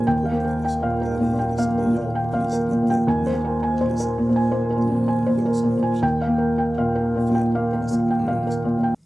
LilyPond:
<<
  \new Staff \with { instrumentName = "Felt piano" } { \time 4/4 \key aes \lydian \tempo 4 = 80 << { g''8 r2. r8 | aes''8 r2. r8 | g''8 r2. r8 | } \\ { r16 f''16 bes'16 g''16 f''16 bes'16 bes,16 g''16 f''16 bes'16 bes,16 g''16 f''16 bes'16 bes,16 g''16 | r16 c''16 bes'16 aes''16 c''16 bes'16 bes,16 aes''16 c''16 bes'16 bes,16 aes''16 c''16 bes'16 bes,16 aes''16 | r16 f''16 bes'16 g''16 f''16 bes'16 bes,16 g''16 f''16 bes'16 bes,16 g''16 f''16 bes'16 bes,16 g''16 | } >> }
  \new Staff \with { instrumentName = "Felt piano" } { \clef bass \time 4/4 \key aes \lydian \tuplet 3/2 { ees,8 bes4 bes,4 bes,8 bes8 bes,4 bes,4 bes,8 } | \tuplet 3/2 { ees,8 bes4 bes,4 bes,8 bes8 bes,4 bes,4 bes,8 } | \tuplet 3/2 { ees,8 bes4 bes,4 bes,8 bes8 bes,4 bes,4 bes,8 } | }
>>